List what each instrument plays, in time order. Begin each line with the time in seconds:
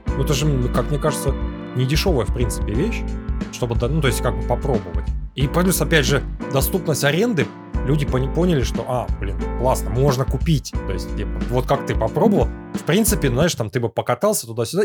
0.06 sub bass A1, upright piano A2 F3 D4 B4, string section A3 F4 B4 D5, kick, closed hi-hat
0.28 closed hi-hat
0.41 sub bass A1, closed hi-hat
0.62 closed hi-hat
0.74 sub bass G1, snare, clap, closed hi-hat
1.06 upright piano A2 F3 D4 B4, closed hi-hat
1.28 kick
1.41 kick
1.95 kick
2.08 kick
2.28 kick
2.40 sub bass G1, upright piano A2 F3 D4 B4, kick
2.61 kick
2.73 sub bass A1, upright piano A2 G3 C4 A4, kick, closed hi-hat
3.08 closed hi-hat
3.29 sub bass G1, kick
3.41 snare, clap, closed hi-hat
3.62 sub bass A1
3.74 sub bass A1, kick, open hi-hat
4.05 upright piano A2 G3 C4 A4, closed hi-hat
4.41 closed hi-hat
4.62 sub bass A1, closed hi-hat
4.74 snare, clap, closed hi-hat
4.94 kick
5.07 sub bass G1, kick, closed hi-hat
5.40 sub bass A1, upright piano A2 F3 D4 B4, kick, closed hi-hat
5.75 sub bass A1, closed hi-hat
5.95 closed hi-hat
6.08 sub bass G1, snare, clap, closed hi-hat
6.40 upright piano A2 F3 D4 B4, snare, closed hi-hat
6.61 kick
6.74 closed hi-hat
7.08 closed hi-hat
7.41 snare, clap, closed hi-hat
7.73 sub bass G1, upright piano A2 F3 D4 B4, kick, closed hi-hat
8.07 sub bass A1, upright piano A2 G3 C4 A4, kick, closed hi-hat
8.41 closed hi-hat
8.62 sub bass G1, kick
8.74 snare, clap, closed hi-hat
8.95 sub bass A1
9.08 sub bass A1, kick, closed hi-hat
9.39 upright piano A2 G3 C4 A4, closed hi-hat
9.75 closed hi-hat
9.95 sub bass A1, closed hi-hat
10.08 snare, clap, closed hi-hat
10.28 kick
10.40 sub bass G1, kick, closed hi-hat
10.73 sub bass A1, upright piano A2 F3 D4 B4, kick, closed hi-hat
11.08 sub bass A1, closed hi-hat
11.41 sub bass G1, snare, clap, closed hi-hat
11.73 upright piano A2 F3 D4 B4, closed hi-hat
11.95 kick
12.07 closed hi-hat
12.41 kick, closed hi-hat
12.74 snare, clap, closed hi-hat
13.06 sub bass G1, upright piano A2 F3 D4 B4, kick, closed hi-hat
13.40 upright piano A2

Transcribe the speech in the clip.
Ну это же, как мне кажется, не дешевая, в принципе, вещь, чтобы, ну, то есть как бы попробовать. И плюс, опять же, доступность аренды, люди поняли, что, а, блин, классно, можно купить. То есть, типа, вот как ты попробовал, в принципе, знаешь, там ты бы покатался туда-сюда,